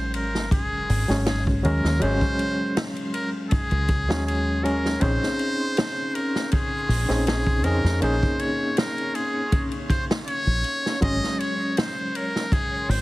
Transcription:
Already playing: F#3 G#3 C#4 C5 C6, sub drop
0.14 A#4, ride
0.35 snare
0.51 G#4, kick, ride
0.89 G#1, open hi-hat
1.08 G#1 F#3 G#3 C#4, snare
1.26 G#4, snare, ride
1.47 kick
1.63 D#2 F#3 G#3 C#4 A#4, ride
1.84 D#2, snare
2.00 G#1 F#3 G#3 C#4 C5, ride
2.21 kick
2.39 ride
2.77 snare, ride
2.96 ride
3.14 A#4, ride
3.51 G#4, kick, ride
3.71 C#2, ride
3.88 kick, ride
4.08 D#2 F#3 G#3 C#4, snare
4.27 G#4, ride
4.63 F#3 G#3 C#4 A#4, ride
4.86 snare
5.00 A#1 C4 C#4 D#4 G#4 C5, kick, ride
5.23 snare
5.39 ride
5.77 snare, ride
6.15 A#4, ride
6.36 snare
6.52 G#4, kick, ride
6.89 A#1, open hi-hat
7.09 A#1 C4 C#4 D#4 G#4, snare
7.27 G#4, snare, ride
7.47 kick
7.64 F2 C4 C#4 D#4 G#4 A#4, ride
7.84 F2, snare
8.01 A#1 A#3 C#4 D#4 G#4 C5, ride
8.23 kick
8.39 C#5, ride
8.77 A#4, snare, ride
8.98 ride
9.15 G#4, ride
9.52 kick, ride
9.71 ride
9.89 C5, kick, ride
10.11 snare
10.27 C#5, ride
10.47 A#1
10.64 ride
10.86 snare
11.01 G#1 F#3 G#3 C#4 D#5, kick, ride
11.24 snare
11.39 C#5, ride
11.77 C5, snare, ride
12.15 A#4, ride
12.36 snare
12.52 G#4, kick, ride
12.89 G#1 C5, open hi-hat

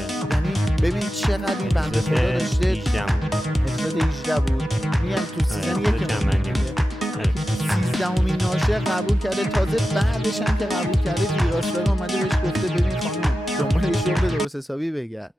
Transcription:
Already playing: G#3 D#4 D#5
0.09 B3, open hi-hat
0.21 G#2, closed hi-hat
0.32 G#2, kick, clap, closed hi-hat
0.44 D#3
0.55 G#2, open hi-hat
0.67 D#3, kick, closed hi-hat
0.78 G#2 B4, kick, closed hi-hat
0.90 B2, closed hi-hat
1.01 G#3, open hi-hat
1.14 closed hi-hat
1.24 D#3, kick, clap, closed hi-hat
1.47 G#3 B3 D#4 D#5, snare, open hi-hat
1.60 G#2, closed hi-hat
1.71 G#2, kick, closed hi-hat
1.83 D#3, closed hi-hat
1.94 A2, open hi-hat
2.06 D#3, closed hi-hat
2.17 G#2, kick, clap, closed hi-hat
2.29 B2
2.40 G#3, open hi-hat
2.52 kick, closed hi-hat
2.63 D#3, kick, closed hi-hat
2.75 closed hi-hat
2.86 B3, kick, snare, open hi-hat
2.98 G#2, closed hi-hat
3.09 G#2, kick, clap, closed hi-hat
3.21 D#3
3.32 A2 G#3 D#4 D#5, open hi-hat
3.44 D#3, closed hi-hat
3.55 G#2, kick, closed hi-hat
3.67 B2, open hi-hat
3.78 G#3, open hi-hat
3.90 closed hi-hat
4.01 D#3, kick, clap, closed hi-hat
4.24 B3, open hi-hat
4.37 G#2, kick, closed hi-hat
4.47 G#2, kick, closed hi-hat
4.60 D#3, closed hi-hat
4.71 A2, open hi-hat
4.83 D#3, closed hi-hat
4.94 G#2, kick, clap, closed hi-hat
5.06 B2
5.17 G#3 D#4 D#5, snare, open hi-hat
5.29 closed hi-hat
5.40 D#3, kick, closed hi-hat
5.52 closed hi-hat
5.63 B3, open hi-hat
5.75 G#2, closed hi-hat
5.86 G#2, kick, clap, closed hi-hat
5.98 D#3
6.09 A2, open hi-hat
6.21 D#3, kick, closed hi-hat
6.32 G#2, kick, closed hi-hat
6.44 B2, closed hi-hat
6.55 G#3, kick, snare, open hi-hat
6.67 closed hi-hat
6.78 D#3, kick, clap, closed hi-hat
6.90 snare, closed hi-hat
7.01 G#3 B3 D#4 D#5, open hi-hat
7.13 G#2, closed hi-hat
7.24 G#2, kick, closed hi-hat
7.37 D#3, open hi-hat
7.47 A2, open hi-hat
7.60 D#3, closed hi-hat
7.71 G#2, clap, closed hi-hat
7.83 B2, closed hi-hat
7.94 G#3, snare, open hi-hat
8.06 closed hi-hat
8.17 G#2 G#3 D#4 G#4 D#5, kick, closed hi-hat
8.29 D#3, closed hi-hat
8.37 A2 D#5, open hi-hat
8.52 D#3, closed hi-hat
8.63 G#2, kick, clap, closed hi-hat
8.75 B2
8.86 G#3 D#4 D#5, snare, open hi-hat
8.96 G#5, closed hi-hat
9.09 D#3, kick, closed hi-hat
9.21 closed hi-hat
9.32 B3, open hi-hat
9.44 G#2, closed hi-hat
9.55 G#2, kick, clap, closed hi-hat
9.67 D#3
9.78 A2, open hi-hat
9.90 D#3, closed hi-hat
10.01 G#2, kick, closed hi-hat
10.13 B2, closed hi-hat
10.24 G#3, open hi-hat
10.37 closed hi-hat
10.47 D#3, kick, clap, closed hi-hat
10.60 snare, closed hi-hat
10.70 G#3 B3 D#4 D#5, open hi-hat
10.83 G#2, closed hi-hat
10.94 G#2, kick, closed hi-hat
11.06 D#3, closed hi-hat
11.17 A2, open hi-hat
11.29 D#3, closed hi-hat
11.40 G#2, kick, clap, closed hi-hat
11.52 B2, closed hi-hat
11.63 G#3, open hi-hat
11.75 closed hi-hat
11.86 D#3, kick, closed hi-hat
11.98 closed hi-hat
12.09 B3, open hi-hat
12.21 G#2, closed hi-hat
12.32 G#2, kick, clap, closed hi-hat
12.44 D#3
12.55 A2 G#3 D#4 D#5, snare, open hi-hat
12.67 D#3, closed hi-hat
12.78 G#2, kick, closed hi-hat
12.90 B2, closed hi-hat
13.01 G#3, open hi-hat
13.14 closed hi-hat
13.24 D#3, kick, clap, closed hi-hat
13.47 B3, open hi-hat
13.60 G#2, closed hi-hat
13.71 G#2, kick, closed hi-hat
13.83 D#3, closed hi-hat
13.94 A2, open hi-hat
14.06 D#3, closed hi-hat
14.17 G#2, kick, clap, closed hi-hat
14.29 B2, snare, closed hi-hat
14.40 G#3 D#4 D#5, open hi-hat

